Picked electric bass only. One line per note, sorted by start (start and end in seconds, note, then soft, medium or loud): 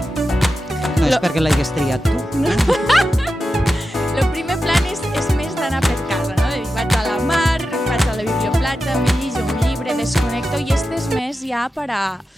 0.16 0.43 B1 loud
0.70 0.88 D2 medium
0.97 1.15 B2 loud
1.38 1.47 B1 medium
1.78 1.96 G#1 medium
2.05 2.23 A1 loud
2.32 2.59 A1 loud
2.86 3.04 B1 loud
3.13 3.31 A2 loud
3.54 3.63 A1 medium
3.67 3.85 A1 loud
3.94 4.30 G#1 loud
4.49 4.76 G#1 loud
5.03 5.21 G#1 medium
5.29 5.47 G#2 loud
5.70 5.79 E2 medium
5.83 6.02 G#1 loud
6.11 6.29 A1 loud
6.38 6.56 B1 loud
6.65 6.92 B1 loud
7.19 7.37 D2 medium
7.45 7.64 B2 loud
7.86 7.95 B1 medium
8.27 8.45 A1 loud
8.54 8.72 B1 loud
8.81 9.08 B1 medium
9.35 9.53 D2 loud
9.62 9.80 B2 loud
10.03 10.12 B1 medium
10.43 10.61 G#1 medium
10.70 10.88 A1 loud
10.97 11.19 A1 loud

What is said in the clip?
sí. No Lo... és perquè l'hagués triat tu, no? no? el primer plan és, és més d'anar per casa, no? De dir, vaig a la mar, vaig a la biblioplatja, me lligo un llibre, desconnecto, i este és més ja per a,